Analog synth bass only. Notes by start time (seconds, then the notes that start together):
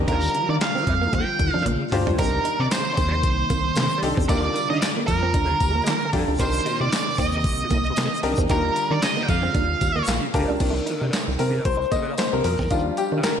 0.08 D#2
0.49 D#3
0.87 F2
1.13 D#2
1.40 D#2
1.54 F2
1.66 A#1
1.92 D2
2.07 C#2
2.19 C2
2.60 C3
2.98 D#2
3.23 C2
3.50 C2
3.76 C3
4.03 C2
4.17 E2
4.29 D#2
4.70 D#3
5.08 F2
5.34 D#2
5.61 D#2
5.87 D#3
6.13 F2
6.28 C#2
6.39 C2
6.81 C3
7.18 D#2
7.44 C2
7.71 C2
7.97 C3
8.23 C2
8.38 E2
8.50 D#2
8.91 D#3
9.29 F2
9.55 D#2
9.81 D#2
10.08 A#1
10.34 D2
10.49 C#2
10.60 C2
11.02 C3
11.28 C2
11.39 C3
11.65 C2
12.33 C2
12.45 F2
12.59 E2
12.71 D#2
13.12 D#3